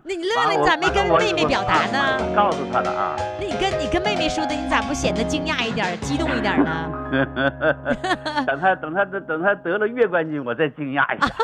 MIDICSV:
0, 0, Header, 1, 4, 480
1, 0, Start_track
1, 0, Key_signature, -5, "major"
1, 0, Tempo, 329489
1, 1260, Time_signature, 4, 2, 24, 8
1, 16090, End_track
2, 0, Start_track
2, 0, Title_t, "Grand piano"
2, 0, Program_c, 0, 0
2, 786, Note_on_c, 0, 77, 53
2, 793, Note_on_c, 0, 72, 58
2, 803, Note_on_c, 0, 80, 74
2, 1239, Note_off_c, 0, 80, 0
2, 1274, Note_off_c, 0, 77, 0
2, 1276, Note_off_c, 0, 72, 0
2, 1296, Note_on_c, 0, 77, 72
2, 1298, Note_on_c, 0, 72, 53
2, 1300, Note_on_c, 0, 68, 55
2, 1563, Note_off_c, 0, 77, 0
2, 1574, Note_off_c, 0, 72, 0
2, 1577, Note_off_c, 0, 68, 0
2, 1595, Note_on_c, 0, 72, 53
2, 1598, Note_on_c, 0, 68, 54
2, 1603, Note_on_c, 0, 75, 84
2, 2032, Note_off_c, 0, 75, 0
2, 2044, Note_on_c, 0, 77, 71
2, 2049, Note_on_c, 0, 56, 54
2, 2061, Note_on_c, 0, 59, 52
2, 2067, Note_on_c, 0, 62, 53
2, 2074, Note_on_c, 0, 65, 64
2, 2191, Note_off_c, 0, 72, 0
2, 2192, Note_off_c, 0, 68, 0
2, 2205, Note_off_c, 0, 56, 0
2, 2211, Note_off_c, 0, 59, 0
2, 2214, Note_off_c, 0, 62, 0
2, 2217, Note_off_c, 0, 65, 0
2, 2225, Note_off_c, 0, 77, 0
2, 2236, Note_on_c, 0, 78, 86
2, 2246, Note_on_c, 0, 71, 59
2, 2257, Note_on_c, 0, 74, 61
2, 2541, Note_off_c, 0, 74, 0
2, 2542, Note_off_c, 0, 78, 0
2, 2543, Note_on_c, 0, 77, 84
2, 2553, Note_on_c, 0, 68, 57
2, 2563, Note_on_c, 0, 74, 58
2, 2707, Note_on_c, 0, 56, 53
2, 2722, Note_on_c, 0, 59, 48
2, 2725, Note_on_c, 0, 62, 42
2, 2739, Note_on_c, 0, 65, 57
2, 2979, Note_off_c, 0, 56, 0
2, 2986, Note_off_c, 0, 59, 0
2, 2987, Note_off_c, 0, 62, 0
2, 2994, Note_off_c, 0, 65, 0
2, 3018, Note_on_c, 0, 75, 79
2, 3029, Note_off_c, 0, 77, 0
2, 3032, Note_on_c, 0, 66, 51
2, 3035, Note_on_c, 0, 70, 57
2, 3136, Note_off_c, 0, 71, 0
2, 3151, Note_off_c, 0, 68, 0
2, 3156, Note_off_c, 0, 74, 0
2, 3187, Note_on_c, 0, 54, 61
2, 3190, Note_on_c, 0, 58, 54
2, 3196, Note_on_c, 0, 61, 54
2, 3213, Note_on_c, 0, 77, 66
2, 3460, Note_off_c, 0, 75, 0
2, 3490, Note_on_c, 0, 73, 72
2, 3654, Note_off_c, 0, 77, 0
2, 3669, Note_off_c, 0, 73, 0
2, 3676, Note_on_c, 0, 77, 83
2, 3749, Note_off_c, 0, 77, 0
2, 3923, Note_off_c, 0, 66, 0
2, 3924, Note_off_c, 0, 70, 0
2, 3986, Note_on_c, 0, 75, 79
2, 4005, Note_on_c, 0, 72, 61
2, 4009, Note_on_c, 0, 66, 58
2, 4146, Note_off_c, 0, 54, 0
2, 4148, Note_off_c, 0, 58, 0
2, 4151, Note_off_c, 0, 61, 0
2, 4589, Note_off_c, 0, 75, 0
2, 4621, Note_on_c, 0, 80, 78
2, 4626, Note_off_c, 0, 72, 0
2, 4648, Note_on_c, 0, 72, 61
2, 4649, Note_on_c, 0, 75, 56
2, 4893, Note_off_c, 0, 66, 0
2, 5085, Note_off_c, 0, 72, 0
2, 5086, Note_off_c, 0, 75, 0
2, 5113, Note_on_c, 0, 77, 88
2, 5119, Note_off_c, 0, 80, 0
2, 5139, Note_on_c, 0, 68, 64
2, 5144, Note_on_c, 0, 72, 59
2, 5186, Note_off_c, 0, 77, 0
2, 5426, Note_on_c, 0, 75, 89
2, 5429, Note_off_c, 0, 68, 0
2, 5432, Note_off_c, 0, 72, 0
2, 5451, Note_on_c, 0, 68, 56
2, 5453, Note_on_c, 0, 72, 64
2, 5892, Note_on_c, 0, 77, 85
2, 5898, Note_on_c, 0, 53, 53
2, 5913, Note_on_c, 0, 56, 50
2, 5915, Note_off_c, 0, 75, 0
2, 5918, Note_on_c, 0, 60, 57
2, 5925, Note_on_c, 0, 63, 60
2, 6054, Note_off_c, 0, 53, 0
2, 6061, Note_on_c, 0, 78, 86
2, 6062, Note_off_c, 0, 56, 0
2, 6064, Note_off_c, 0, 60, 0
2, 6067, Note_off_c, 0, 63, 0
2, 6067, Note_off_c, 0, 72, 0
2, 6074, Note_off_c, 0, 77, 0
2, 6088, Note_on_c, 0, 72, 64
2, 6089, Note_on_c, 0, 75, 68
2, 6336, Note_off_c, 0, 68, 0
2, 6349, Note_off_c, 0, 78, 0
2, 6380, Note_on_c, 0, 80, 88
2, 6406, Note_on_c, 0, 60, 64
2, 6407, Note_on_c, 0, 77, 66
2, 6863, Note_on_c, 0, 85, 80
2, 6865, Note_off_c, 0, 80, 0
2, 6876, Note_off_c, 0, 77, 0
2, 6887, Note_on_c, 0, 80, 60
2, 6898, Note_on_c, 0, 77, 60
2, 6983, Note_off_c, 0, 72, 0
2, 6984, Note_off_c, 0, 75, 0
2, 7295, Note_off_c, 0, 60, 0
2, 7328, Note_on_c, 0, 56, 58
2, 7329, Note_on_c, 0, 53, 65
2, 7341, Note_on_c, 0, 60, 56
2, 7342, Note_on_c, 0, 63, 75
2, 7955, Note_off_c, 0, 53, 0
2, 7955, Note_off_c, 0, 56, 0
2, 7961, Note_off_c, 0, 60, 0
2, 7962, Note_off_c, 0, 63, 0
2, 8421, Note_off_c, 0, 85, 0
2, 8433, Note_off_c, 0, 80, 0
2, 8438, Note_off_c, 0, 77, 0
2, 8768, Note_on_c, 0, 49, 57
2, 8883, Note_on_c, 0, 60, 55
2, 9007, Note_on_c, 0, 63, 56
2, 9124, Note_on_c, 0, 65, 70
2, 9446, Note_on_c, 0, 68, 42
2, 9552, Note_on_c, 0, 72, 38
2, 9665, Note_on_c, 0, 75, 38
2, 9798, Note_on_c, 0, 80, 42
2, 9950, Note_on_c, 0, 84, 37
2, 10103, Note_on_c, 0, 87, 33
2, 10274, Note_on_c, 0, 92, 33
2, 14884, Note_off_c, 0, 49, 0
2, 14925, Note_off_c, 0, 68, 0
2, 14942, Note_off_c, 0, 60, 0
2, 14978, Note_off_c, 0, 72, 0
2, 15004, Note_off_c, 0, 63, 0
2, 15035, Note_off_c, 0, 75, 0
2, 15062, Note_off_c, 0, 65, 0
2, 15101, Note_off_c, 0, 80, 0
2, 15177, Note_off_c, 0, 84, 0
2, 15253, Note_off_c, 0, 87, 0
2, 15339, Note_off_c, 0, 92, 0
2, 16090, End_track
3, 0, Start_track
3, 0, Title_t, "Upright bass"
3, 0, Program_c, 1, 32
3, 1262, Note_on_c, 1, 37, 85
3, 1708, Note_off_c, 1, 37, 0
3, 1738, Note_on_c, 1, 33, 76
3, 2186, Note_off_c, 1, 33, 0
3, 2223, Note_on_c, 1, 34, 71
3, 2818, Note_off_c, 1, 34, 0
3, 2869, Note_on_c, 1, 35, 65
3, 3014, Note_off_c, 1, 35, 0
3, 3033, Note_on_c, 1, 38, 60
3, 3177, Note_off_c, 1, 38, 0
3, 3189, Note_on_c, 1, 39, 84
3, 4100, Note_off_c, 1, 39, 0
3, 4149, Note_on_c, 1, 32, 69
3, 4594, Note_off_c, 1, 32, 0
3, 4630, Note_on_c, 1, 44, 66
3, 5075, Note_off_c, 1, 44, 0
3, 5116, Note_on_c, 1, 37, 86
3, 5844, Note_off_c, 1, 37, 0
3, 6066, Note_on_c, 1, 32, 75
3, 6515, Note_off_c, 1, 32, 0
3, 6547, Note_on_c, 1, 36, 75
3, 6996, Note_off_c, 1, 36, 0
3, 7031, Note_on_c, 1, 37, 84
3, 7763, Note_off_c, 1, 37, 0
3, 7983, Note_on_c, 1, 32, 71
3, 8902, Note_off_c, 1, 32, 0
3, 8954, Note_on_c, 1, 37, 82
3, 14919, Note_off_c, 1, 37, 0
3, 16090, End_track
4, 0, Start_track
4, 0, Title_t, "Drums"
4, 1260, Note_on_c, 9, 51, 51
4, 1264, Note_on_c, 9, 36, 30
4, 1405, Note_off_c, 9, 51, 0
4, 1410, Note_off_c, 9, 36, 0
4, 1738, Note_on_c, 9, 44, 61
4, 1738, Note_on_c, 9, 51, 60
4, 1883, Note_off_c, 9, 44, 0
4, 1883, Note_off_c, 9, 51, 0
4, 2051, Note_on_c, 9, 51, 44
4, 2197, Note_off_c, 9, 51, 0
4, 2222, Note_on_c, 9, 51, 63
4, 2231, Note_on_c, 9, 36, 35
4, 2367, Note_off_c, 9, 51, 0
4, 2376, Note_off_c, 9, 36, 0
4, 2535, Note_on_c, 9, 51, 72
4, 2541, Note_on_c, 9, 38, 87
4, 2681, Note_off_c, 9, 51, 0
4, 2687, Note_off_c, 9, 38, 0
4, 2708, Note_on_c, 9, 44, 47
4, 2854, Note_off_c, 9, 44, 0
4, 3016, Note_on_c, 9, 51, 43
4, 3161, Note_off_c, 9, 51, 0
4, 3185, Note_on_c, 9, 51, 60
4, 3191, Note_on_c, 9, 36, 33
4, 3331, Note_off_c, 9, 51, 0
4, 3337, Note_off_c, 9, 36, 0
4, 3664, Note_on_c, 9, 44, 50
4, 3664, Note_on_c, 9, 51, 66
4, 3810, Note_off_c, 9, 44, 0
4, 3810, Note_off_c, 9, 51, 0
4, 3974, Note_on_c, 9, 51, 43
4, 4120, Note_off_c, 9, 51, 0
4, 4146, Note_on_c, 9, 51, 62
4, 4151, Note_on_c, 9, 36, 35
4, 4292, Note_off_c, 9, 51, 0
4, 4297, Note_off_c, 9, 36, 0
4, 4630, Note_on_c, 9, 44, 54
4, 4630, Note_on_c, 9, 51, 57
4, 4776, Note_off_c, 9, 44, 0
4, 4776, Note_off_c, 9, 51, 0
4, 4936, Note_on_c, 9, 36, 53
4, 5081, Note_off_c, 9, 36, 0
4, 5113, Note_on_c, 9, 36, 32
4, 5114, Note_on_c, 9, 51, 62
4, 5258, Note_off_c, 9, 36, 0
4, 5260, Note_off_c, 9, 51, 0
4, 5405, Note_on_c, 9, 51, 66
4, 5416, Note_on_c, 9, 36, 73
4, 5551, Note_off_c, 9, 51, 0
4, 5562, Note_off_c, 9, 36, 0
4, 5591, Note_on_c, 9, 44, 51
4, 5737, Note_off_c, 9, 44, 0
4, 5891, Note_on_c, 9, 51, 43
4, 6037, Note_off_c, 9, 51, 0
4, 6061, Note_on_c, 9, 51, 68
4, 6072, Note_on_c, 9, 36, 36
4, 6207, Note_off_c, 9, 51, 0
4, 6218, Note_off_c, 9, 36, 0
4, 6549, Note_on_c, 9, 44, 54
4, 6549, Note_on_c, 9, 51, 65
4, 6694, Note_off_c, 9, 44, 0
4, 6694, Note_off_c, 9, 51, 0
4, 6846, Note_on_c, 9, 51, 37
4, 6991, Note_off_c, 9, 51, 0
4, 7016, Note_on_c, 9, 51, 58
4, 7031, Note_on_c, 9, 36, 33
4, 7161, Note_off_c, 9, 51, 0
4, 7177, Note_off_c, 9, 36, 0
4, 7510, Note_on_c, 9, 44, 50
4, 7510, Note_on_c, 9, 51, 54
4, 7656, Note_off_c, 9, 44, 0
4, 7656, Note_off_c, 9, 51, 0
4, 7818, Note_on_c, 9, 36, 52
4, 7964, Note_off_c, 9, 36, 0
4, 8153, Note_on_c, 9, 38, 51
4, 8299, Note_off_c, 9, 38, 0
4, 8313, Note_on_c, 9, 47, 75
4, 8458, Note_off_c, 9, 47, 0
4, 8473, Note_on_c, 9, 44, 48
4, 8479, Note_on_c, 9, 38, 55
4, 8619, Note_off_c, 9, 44, 0
4, 8624, Note_off_c, 9, 38, 0
4, 8771, Note_on_c, 9, 49, 64
4, 8775, Note_on_c, 9, 36, 67
4, 8917, Note_off_c, 9, 49, 0
4, 8921, Note_off_c, 9, 36, 0
4, 16090, End_track
0, 0, End_of_file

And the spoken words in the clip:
那你乐了，你咋没跟妹妹表达呢？告诉她了啊。那你跟你跟妹妹说的，你咋不显得惊讶一点、激动一点呢？等她等她等等她得了月冠军，我再惊讶一下。